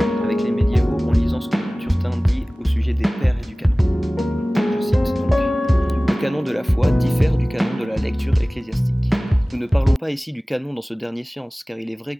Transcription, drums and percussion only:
0.00 finger snap, snare, closed hi-hat
0.39 closed hi-hat
0.61 kick
0.75 kick, closed hi-hat
0.99 closed hi-hat
1.13 kick, closed hi-hat
1.51 finger snap, snare, closed hi-hat
1.90 closed hi-hat
2.12 closed hi-hat
2.25 kick, closed hi-hat
2.65 closed hi-hat
3.04 finger snap, snare, closed hi-hat
3.24 kick
3.43 closed hi-hat
3.65 kick
3.79 kick, closed hi-hat
4.03 closed hi-hat
4.19 closed hi-hat
4.55 finger snap, snare, closed hi-hat
4.93 kick, closed hi-hat
5.16 closed hi-hat
5.29 kick, closed hi-hat
5.69 kick, closed hi-hat
6.08 finger snap, snare, closed hi-hat
6.46 closed hi-hat
6.68 kick
6.83 kick, closed hi-hat
7.06 closed hi-hat
7.20 kick, closed hi-hat
7.59 finger snap, snare, closed hi-hat
7.97 closed hi-hat
8.19 closed hi-hat
8.33 kick, closed hi-hat
8.72 closed hi-hat
9.12 finger snap, snare, closed hi-hat
9.32 kick
9.50 closed hi-hat
9.72 kick
9.86 kick, closed hi-hat

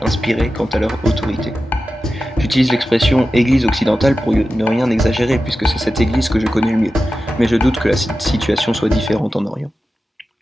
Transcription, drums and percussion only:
0.06 djembe slap, low conga, djembe bass, shekere
0.23 bombo rim, cowbell, shekere
0.39 bombo low, djembe slap, high conga, djembe tone
0.56 djembe slap, high conga, shekere
0.73 bombo rim, djembe tone
0.89 djembe slap, djembe tone, shekere
1.05 bombo low, cowbell, low conga, djembe bass, shekere
1.22 bombo rim, djembe slap, high conga
1.38 cowbell, high conga, djembe tone
1.55 djembe slap, djembe tone
1.72 bombo rim, bombo low
1.88 cowbell
2.04 low conga, djembe bass, shekere
2.21 bombo rim, cowbell, shekere
2.37 bombo low, djembe tone, high conga
2.53 djembe slap, high conga, shekere
2.70 bombo rim, cowbell
2.86 djembe tone, shekere
3.02 bombo low, cowbell, djembe tone, djembe bass, low conga, shekere
3.18 bombo rim, high conga
3.34 high conga, djembe tone
3.51 djembe slap, djembe tone
3.68 bombo rim, bombo low
3.86 cowbell
4.00 djembe tone, low conga, djembe bass, shekere
4.17 bombo rim, cowbell
4.33 bombo low, high conga, djembe tone
4.51 djembe slap, high conga, shekere
4.67 bombo rim, cowbell
4.83 djembe slap, djembe tone, shekere
4.99 bombo rim, bombo low, cowbell, djembe slap, djembe tone, djembe bass, low conga, shekere
5.17 bombo rim, shekere
5.31 cowbell, djembe tone, high conga
5.48 djembe slap, high conga
5.64 bombo rim, bombo low, djembe tone, shekere
5.81 bombo rim, cowbell, djembe slap, high conga, djembe tone, shekere
5.97 djembe slap, high conga, djembe tone, low conga, djembe bass, shekere
6.13 bombo rim, cowbell, djembe tone
6.30 bombo low, djembe tone
6.46 djembe slap
6.63 bombo rim
6.79 djembe slap, djembe tone, high conga
6.95 bombo rim, bombo low, cowbell, djembe slap, high conga, low conga, djembe bass, shekere
7.12 bombo rim, djembe slap
7.27 cowbell, djembe slap, high conga
7.44 djembe slap, djembe tone, high conga
7.61 bombo rim, bombo low, djembe slap, shekere
7.76 cowbell, djembe slap, high conga
7.92 djembe slap, low conga, djembe bass, shekere
8.09 bombo rim, cowbell, djembe slap, high conga
8.25 bombo low, djembe slap, high conga, shekere
8.41 djembe slap, djembe tone
8.58 bombo rim, cowbell, high conga
8.74 bombo rim, djembe slap, high conga
8.90 bombo rim, bombo low, cowbell, high conga, djembe bass, low conga, shekere
9.08 bombo rim

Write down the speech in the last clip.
inspirés quant à leur autorité. J'utilise l'expression Église occidentale pour ne rien exagérer, puisque c'est cette Église que je connais le mieux, mais je doute que la situation soit différente en Orient.